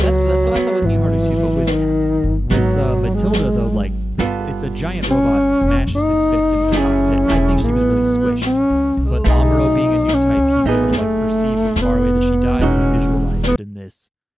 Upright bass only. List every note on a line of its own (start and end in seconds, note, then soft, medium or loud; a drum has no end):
0.00 0.51 C#2 medium
0.55 muted upright bass stroke soft
0.82 2.19 G#1 medium
2.24 2.49 G1 medium
2.51 4.15 G#1 medium
4.18 5.56 G1 medium
5.61 5.87 F1 medium
5.87 7.25 F#1 medium
7.30 7.55 E1 medium
7.58 8.65 A1 medium
8.70 8.95 C#2 soft
8.97 9.23 C2 medium
9.26 10.32 B1 medium
10.37 10.62 C#2 soft
10.64 10.89 A1 medium
10.91 11.70 F#1 medium
11.76 12.55 F1 medium
12.59 13.56 E1 medium